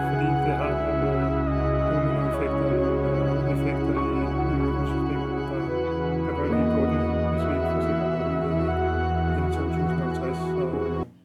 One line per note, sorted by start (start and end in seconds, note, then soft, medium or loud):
0.00 5.62 C#2 medium
0.00 5.67 C#3 medium
0.00 7.10 C#4 medium
0.00 11.04 E4 medium
0.00 1.46 F#4 medium
0.00 11.04 F#4 medium
0.00 11.04 G#4 medium
0.00 0.63 F#5 loud
0.00 11.04 F#5 medium
0.61 1.48 E5 medium
1.01 2.87 G#4 medium
1.47 2.35 D#5 medium
2.34 3.58 C#5 medium
2.72 5.39 F#4 medium
3.96 6.64 C#6 medium
4.38 7.06 F#5 medium
5.66 11.04 E2 medium
5.66 11.04 E3 medium
5.66 6.54 B4 medium
6.10 11.04 F#4 medium
6.50 9.18 A#3 medium
6.50 7.40 D#5 medium
7.38 8.69 E5 loud
8.67 9.49 F#5 loud
10.73 11.04 G#4 medium